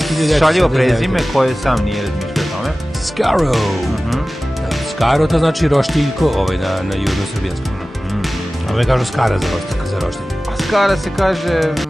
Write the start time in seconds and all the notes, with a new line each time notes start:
Already playing: D3 F3 G3 B3 F4
0.01 G1 D4 F4 G4 B4 D5, snare, closed hi-hat
0.15 B4
0.30 G1 D4 F4 G4 B4 D5, kick, closed hi-hat
0.45 G2 B3, closed hi-hat
0.59 G1 D4 F4 G4 A4 B4, kick, closed hi-hat
0.74 F4
0.89 G1 D4 F4 G4 D5, kick, closed hi-hat
1.04 G1 D4 F4 G4 B4, closed hi-hat
1.18 F1 D4 F4 G4 B4, snare, closed hi-hat
1.33 B3
1.48 G1 D4 F4 G4 B4 C5, open hi-hat
1.62 G1 D4 F4 G4 B4, closed hi-hat
1.77 D2 D3 F3 A3 C4 D4 F4 A4 C5, kick, closed hi-hat
1.92 snare
2.06 D2 C4 D4 F4 A4 D5, closed hi-hat
2.21 D2 D4 F4 A4 C5, closed hi-hat
2.36 D2 D4 F4 A4 C5, snare, closed hi-hat
2.51 A4
2.65 D2 D4 F4 A4 C5, kick, closed hi-hat
2.80 D2 A3, closed hi-hat
2.95 D1 C4 D4 F4 A4 B4, kick, closed hi-hat
3.09 D4
3.24 D1 F4, kick, closed hi-hat
3.39 D1 D4 F4 A4 B4, closed hi-hat
3.53 D2 A4, snare, closed hi-hat
3.68 A3 D4 F4 A4 C5
3.83 D2 C4 D4 F4 A4 E5, open hi-hat
3.98 D2 D4, closed hi-hat
4.12 C2 C3 E3 G3 A3 C4 E4 G4 A4 C5, kick, closed hi-hat
4.27 snare
4.41 C2 C4 E4 G4 C5 E5, closed hi-hat
4.56 C2 C4 E4 G4 A4, closed hi-hat
4.71 C2 C4 E4 G4 A4 D5, snare, closed hi-hat
4.86 A4
5.00 C2 C4 E4 G4 A4 C5, kick, closed hi-hat
5.15 G1 A3, closed hi-hat
5.30 C2 C4 E4 G4 A4 E5, kick, closed hi-hat
5.45 E4
5.59 C2 C4 E4 G4 C5, kick, closed hi-hat
5.74 C2 C4 E4 G4 A4, closed hi-hat
5.89 A1 C4 E4 G4 A4, snare, closed hi-hat
6.04 A3
6.18 C2 C4 E4 G4 A4 C5, open hi-hat
6.33 C2 C4 E4 G4 A4, closed hi-hat
6.48 C2 A3 C4 E4 G4 A4, kick, closed hi-hat
6.63 snare
6.77 C2 C4 E4 G4 C5, closed hi-hat
6.92 C2 C4 E4 G4 A4, closed hi-hat
7.06 C2 C4 E4 G4 A4, snare, closed hi-hat
7.21 A4
7.36 C2 C4 E4 G4 A4, kick, closed hi-hat
7.51 C2 A3, closed hi-hat
7.65 G1 C4 E4 G4 A4, kick, closed hi-hat
7.80 E4
7.95 G1 C4 E4 G4 C5, kick, closed hi-hat
8.09 G1 C4 E4 G4 A4, closed hi-hat
8.24 A1 C4 E4 G4 A4, snare, closed hi-hat
8.39 A3
8.54 E2 C4 E4 G4 A4, open hi-hat
8.68 E2 C4 E4 G4 A4, closed hi-hat
8.83 G1 B2 D3 F3 B3 D4 F4 G4 B4, kick, closed hi-hat
8.98 snare
9.12 G1 D4 F4 G4 A4 D5, closed hi-hat
9.27 G1 D4 F4 G4 B4, closed hi-hat
9.42 G1 D4 F4 G4 B4 D5, snare, closed hi-hat
9.57 B4
9.71 G1 D4 F4 G4 B4 C5, kick, closed hi-hat
9.86 G2 B3, closed hi-hat
10.01 G1 D4 F4 G4 A4, kick, closed hi-hat
10.15 F4
10.30 G1 D4 F4 G4 D5, kick, closed hi-hat
10.45 G1 D4 F4 G4 B4, closed hi-hat
10.59 F1 D4 F4 G4 B4, snare, closed hi-hat
10.74 B3
10.89 G1 D4 F4 G4 B4, open hi-hat
11.03 G1 D4 F4 G4 B4, closed hi-hat
11.18 D2 A3 C4 D4 F4 A4 C5 D5, kick, closed hi-hat
11.33 snare
11.48 D2 C4 D4 F4 A4 D5, closed hi-hat
11.62 D2 D4 F4 A4 C5, closed hi-hat
11.77 D2 D4 F4 A4 C5, snare, closed hi-hat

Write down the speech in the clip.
1979. šaljivo prezime koje sam nije razmišljao o tome. Skaro. Mhm. Skaro to znači roštiljko ovaj na, na južnosrbijanskom. Mhm, Ali kažu skara za, roštilj, za roštilje. A Skara se kaže,